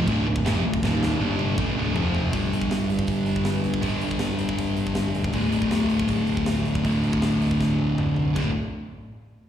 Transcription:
0.07 0.25 D1 loud
0.07 0.25 D2 loud
0.07 0.26 A2 loud
0.07 0.26 D3 loud
0.07 kick loud
0.07 china medium
0.25 0.43 D1 medium
0.25 0.42 D2 medium
0.25 0.42 A2 medium
0.36 kick medium
0.44 0.61 F1 loud
0.44 0.63 F2 medium
0.44 0.63 C3 medium
0.44 0.64 F3 loud
0.44 snare loud
0.44 china medium
0.62 0.80 D1 medium
0.62 0.79 D2 medium
0.62 0.79 A2 medium
0.74 kick loud
0.83 1.17 D#1 loud
0.83 1.20 D#2 loud
0.83 1.20 A#2 loud
0.83 1.20 D#3 loud
0.83 kick medium
0.83 snare medium
1.03 snare medium
1.19 1.54 G1 loud
1.19 1.57 G2 loud
1.19 1.57 D3 medium
1.19 1.57 G3 loud
1.39 high tom medium
1.57 1.75 A1 medium
1.57 1.75 A2 medium
1.57 1.76 E3 loud
1.57 1.76 A3 loud
1.57 kick loud
1.57 mid tom medium
1.76 1.94 D1 medium
1.76 1.94 D2 medium
1.76 1.94 A2 medium
1.76 1.95 D3 loud
1.95 2.30 F1 loud
1.95 2.31 F2 medium
1.95 2.32 C3 medium
1.95 2.32 F3 loud
1.95 floor tom loud
2.15 floor tom loud
2.31 2.48 G1 loud
2.31 3.80 G2 medium
2.31 3.82 D3 medium
2.31 3.82 G3 loud
2.31 kick loud
2.31 open hi-hat medium
2.50 2.65 G1 medium
2.50 open hi-hat medium
2.61 kick medium
2.69 2.84 G1 loud
2.69 snare loud
2.69 open hi-hat medium
2.88 3.03 G1 medium
2.88 open hi-hat medium
2.99 kick medium
3.07 3.22 G1 medium
3.07 kick medium
3.07 open hi-hat medium
3.26 3.41 G1 medium
3.26 open hi-hat soft
3.36 kick medium
3.45 3.60 G1 medium
3.45 snare loud
3.45 open hi-hat medium
3.64 3.79 G1 medium
3.64 open hi-hat soft
3.74 kick medium
3.81 3.98 G1 medium
3.81 5.32 G2 medium
3.81 5.32 D3 medium
3.81 5.33 G3 medium
3.81 kick medium
3.81 open hi-hat medium
4.01 4.16 G1 medium
4.01 open hi-hat medium
4.11 kick medium
4.19 4.35 G1 medium
4.19 snare loud
4.19 open hi-hat medium
4.39 4.54 G1 medium
4.39 open hi-hat medium
4.49 kick medium
4.59 4.73 G1 medium
4.59 kick medium
4.59 open hi-hat medium
4.77 4.92 G1 medium
4.77 open hi-hat medium
4.87 kick medium
4.95 5.11 G1 medium
4.95 snare loud
4.95 open hi-hat medium
5.15 5.30 D#1 medium
5.15 open hi-hat medium
5.24 kick medium
5.32 5.48 D1 medium
5.32 6.83 D2 medium
5.32 6.83 A2 medium
5.32 6.85 D3 loud
5.32 kick medium
5.32 open hi-hat medium
5.52 5.67 D1 medium
5.52 open hi-hat medium
5.62 kick medium
5.71 5.87 D1 medium
5.71 snare loud
5.71 open hi-hat medium
5.90 6.05 D1 medium
5.90 open hi-hat medium
6.00 kick medium
6.08 6.24 D1 medium
6.08 kick medium
6.08 open hi-hat medium
6.27 6.42 D1 medium
6.27 open hi-hat soft
6.37 kick medium
6.46 6.61 D1 medium
6.46 snare loud
6.46 open hi-hat medium
6.65 6.81 D1 medium
6.65 open hi-hat soft
6.75 kick medium
6.83 6.99 D1 medium
6.83 8.33 D2 medium
6.83 8.34 A2 medium
6.83 8.34 D3 loud
6.83 kick medium
6.83 open hi-hat medium
7.03 7.18 D1 medium
7.03 open hi-hat medium
7.13 kick medium
7.21 7.36 D1 medium
7.21 snare medium
7.21 open hi-hat medium
7.40 7.55 D1 medium
7.40 open hi-hat medium
7.51 kick medium
7.61 7.75 D1 medium
7.61 kick medium
7.61 snare medium
7.78 7.93 D1 medium
7.97 8.12 D1 medium
7.97 mid tom medium
8.15 8.31 C2 medium
8.15 floor tom medium
8.34 8.53 D1 medium
8.34 8.50 D2 medium
8.34 8.51 A2 medium
8.34 8.51 D3 medium
8.34 kick medium
8.34 crash medium

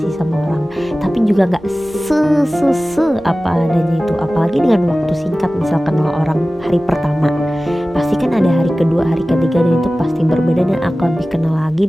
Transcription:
0.02 0.26 G3 medium
0.02 0.27 G4 medium
0.02 0.27 A#4 medium
0.32 0.44 D3 medium
0.32 0.44 D4 medium
0.32 0.44 D5 medium
0.47 0.71 F3 medium
0.47 0.71 F4 medium
0.47 0.71 G#4 medium
0.76 0.88 F3 medium
0.76 0.88 F4 medium
0.76 0.88 G4 medium
0.91 1.03 D3 medium
0.91 1.03 D4 medium
0.91 1.03 D5 medium
1.05 1.29 F3 medium
1.05 1.30 F4 medium
1.05 1.30 G4 medium
1.34 1.47 G3 medium
1.34 1.47 G4 medium
1.34 1.47 A#4 medium
1.63 1.88 G3 medium
1.63 1.88 G4 medium
1.63 1.88 A#4 medium
1.94 2.18 G3 medium
1.94 2.18 G4 medium
1.94 2.18 A#4 medium
2.23 2.47 D#3 medium
2.23 2.47 D#4 medium
2.23 2.47 D#5 medium
2.52 2.64 F3 medium
2.52 2.64 F4 medium
2.52 2.65 F5 medium
2.67 2.91 F3 medium
2.67 2.91 F4 medium
2.67 2.91 F5 medium
2.97 3.21 A#3 medium
2.97 3.21 A#4 medium
2.97 3.21 C#5 medium
3.26 3.50 F#3 medium
3.26 3.50 F#4 medium
3.26 3.50 F#5 medium
3.55 3.67 A#3 medium
3.55 3.67 A#4 medium
3.55 3.67 C#5 medium
3.69 3.93 F3 medium
3.69 3.94 F4 medium
3.69 3.94 F5 medium
3.99 4.23 G#3 medium
3.99 4.23 G#4 medium
3.99 4.24 C5 medium
4.28 4.52 G#3 medium
4.28 4.53 G#4 medium
4.28 4.53 C5 medium
4.58 4.82 F3 medium
4.58 4.82 F4 medium
4.58 4.83 F5 medium
4.88 5.00 D#3 medium
4.88 5.00 D#4 medium
4.88 5.00 D#5 medium
5.03 5.26 D#3 medium
5.03 5.26 D#4 medium
5.03 5.27 D#5 medium
5.32 5.56 G3 medium
5.32 5.56 G4 medium
5.32 5.56 A4 medium
5.61 5.85 D3 medium
5.61 5.85 D4 medium
5.61 5.85 D5 medium
5.90 6.02 F#3 medium
5.90 6.02 F#4 medium
5.90 6.03 A4 medium
6.04 6.29 D3 medium
6.04 6.29 D4 medium
6.04 6.29 D5 medium
6.34 6.58 F3 medium
6.34 6.58 F4 medium
6.34 6.58 G4 medium
6.63 6.87 F3 medium
6.63 6.88 F4 medium
6.63 6.88 G4 medium
6.92 7.16 D3 medium
6.92 7.16 D4 medium
6.92 7.16 D5 medium
7.22 7.34 D3 medium
7.22 7.34 D4 medium
7.22 7.34 D5 medium
7.37 7.61 D3 medium
7.37 7.61 D4 medium
7.37 7.61 D5 medium
7.66 7.90 F3 medium
7.66 7.90 F4 medium
7.66 7.90 A4 medium
7.95 8.19 D3 medium
7.95 8.19 D4 medium
7.95 8.19 D5 medium
8.25 8.37 F3 medium
8.25 8.37 F4 medium
8.25 8.37 G4 medium
8.40 8.64 C3 medium
8.40 8.64 C4 medium
8.40 8.64 C5 medium
8.69 8.93 E3 medium
8.69 8.93 E4 medium
8.69 8.93 G4 medium
8.99 9.22 E3 medium
8.99 9.22 E4 medium
8.99 9.23 G4 medium
9.28 9.51 C3 medium
9.28 9.52 C4 medium
9.28 9.52 C5 medium
9.56 9.68 B2 medium
9.56 9.68 B3 medium
9.56 9.68 B4 medium
9.71 9.95 B2 medium
9.71 9.95 B3 medium
9.71 9.95 B4 medium
9.99 10.23 D#3 medium
9.99 10.24 D#4 medium
9.99 10.24 F4 medium
10.29 10.53 B2 medium
10.29 10.53 B3 medium
10.29 10.53 B4 medium
10.57 10.70 D#3 medium
10.57 10.70 D#4 medium
10.57 10.70 F4 medium
10.72 10.84 C3 medium
10.72 10.85 C4 medium
10.72 10.85 C5 medium
10.85 11.06 C3 soft
10.85 11.06 D#3 soft
10.85 11.07 A#3 medium
11.02 11.16 F4 medium
11.02 11.16 F5 medium
11.16 11.44 D4 soft
11.16 11.44 G4 medium
11.16 11.44 A#4 soft
11.16 11.44 D5 medium

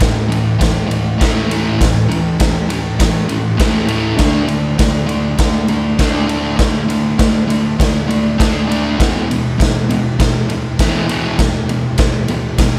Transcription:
0.00 0.27 A2 medium
0.00 0.27 E3 medium
0.00 kick loud
0.00 snare loud
0.00 ride medium
0.28 0.57 A2 medium
0.28 0.57 E3 medium
0.28 ride medium
0.59 0.86 A2 medium
0.59 0.86 E3 medium
0.59 kick loud
0.59 snare loud
0.59 ride loud
0.87 1.16 A2 medium
0.87 1.16 E3 medium
0.91 ride medium
1.18 1.48 A2 medium
1.18 1.48 E3 loud
1.18 1.48 A3 loud
1.18 kick loud
1.18 ride medium
1.22 snare loud
1.49 1.77 A2 medium
1.49 1.78 E3 medium
1.49 1.79 A3 medium
1.49 ride medium
1.79 2.07 A2 medium
1.79 2.07 E3 medium
1.79 kick loud
1.79 ride medium
1.83 snare loud
2.09 2.37 A2 medium
2.09 2.37 E3 medium
2.09 ride medium
2.40 2.67 A2 medium
2.40 2.67 E3 medium
2.40 kick loud
2.40 snare loud
2.40 ride loud
2.69 2.97 A2 medium
2.69 2.97 E3 medium
2.69 ride medium
2.99 3.27 A2 medium
2.99 3.27 E3 medium
2.99 kick loud
2.99 snare loud
2.99 ride loud
3.29 3.56 A2 medium
3.29 3.56 E3 medium
3.29 ride medium
3.57 3.86 A2 medium
3.57 3.87 E3 medium
3.57 3.87 A3 medium
3.57 kick loud
3.57 snare loud
3.57 ride loud
3.87 4.16 A2 medium
3.87 4.17 E3 medium
3.87 4.16 A3 medium
3.87 ride medium
4.17 4.47 D3 medium
4.17 4.47 A3 medium
4.17 4.47 D4 medium
4.17 kick loud
4.17 snare loud
4.17 ride medium
4.48 4.76 D3 medium
4.48 4.76 A3 medium
4.48 ride medium
4.78 5.05 D3 medium
4.78 5.06 A3 medium
4.78 kick loud
4.78 snare loud
4.78 ride medium
5.07 5.35 D3 medium
5.07 5.36 A3 medium
5.07 ride medium
5.38 5.66 D3 medium
5.38 5.66 A3 medium
5.38 kick loud
5.38 snare loud
5.38 ride medium
5.68 5.96 D3 medium
5.68 5.97 A3 medium
5.68 ride medium
5.99 6.26 D3 medium
5.99 6.28 A3 loud
5.99 6.28 D4 medium
5.99 kick loud
5.99 snare loud
5.99 ride medium
6.28 6.56 D3 medium
6.28 6.57 A3 medium
6.28 6.58 D4 medium
6.28 ride medium
6.57 6.86 D3 medium
6.57 6.86 A3 medium
6.57 kick loud
6.57 snare loud
6.57 ride medium
6.89 7.16 D3 medium
6.89 7.16 A3 medium
6.89 ride medium
7.19 7.46 D3 medium
7.19 7.47 A3 medium
7.19 kick loud
7.19 snare loud
7.19 ride medium
7.48 7.76 D3 medium
7.48 7.76 A3 medium
7.48 ride medium
7.79 8.06 D3 medium
7.79 8.06 A3 medium
7.79 kick loud
7.79 snare loud
7.79 ride loud
8.08 8.36 D3 medium
8.08 8.36 A3 medium
8.08 ride medium
8.39 8.67 D3 medium
8.39 8.67 A3 medium
8.39 8.67 D4 loud
8.39 kick loud
8.39 snare loud
8.39 ride loud
8.68 8.97 D3 medium
8.68 8.97 A3 medium
8.68 8.98 D4 loud
8.68 ride medium
8.98 9.27 E2 medium
8.98 9.27 B2 medium
8.98 9.27 E3 medium
8.98 kick loud
8.98 snare loud
8.98 ride medium
9.30 9.57 E2 medium
9.30 9.57 B2 medium
9.30 ride medium
9.58 9.86 E2 medium
9.58 9.86 B2 medium
9.58 kick loud
9.58 ride medium
9.62 snare loud
9.89 10.17 E2 medium
9.89 10.16 B2 medium
9.89 ride medium
10.19 10.46 E2 medium
10.19 10.46 B2 medium
10.19 kick loud
10.19 snare loud
10.19 ride loud
10.49 10.76 E2 medium
10.49 10.76 B2 medium
10.49 ride medium
10.79 11.07 E2 medium
10.79 11.07 B2 medium
10.79 11.08 E3 loud
10.79 kick loud
10.79 snare loud
10.79 ride loud
11.08 11.37 E2 medium
11.08 11.37 B2 medium
11.08 11.37 E3 loud
11.08 ride medium
11.38 11.65 E2 medium
11.38 11.66 B2 medium
11.38 kick loud
11.38 snare loud
11.38 ride medium
11.69 11.96 E2 medium
11.69 11.96 B2 medium
11.69 ride medium
11.98 12.26 E2 medium
11.98 12.26 B2 medium
11.98 kick loud
11.98 snare loud
11.98 ride medium
12.28 12.56 E2 medium
12.28 12.56 B2 medium
12.28 ride medium
12.58 12.79 E2 medium
12.58 12.79 B2 medium
12.58 kick loud
12.58 snare loud
12.58 ride loud

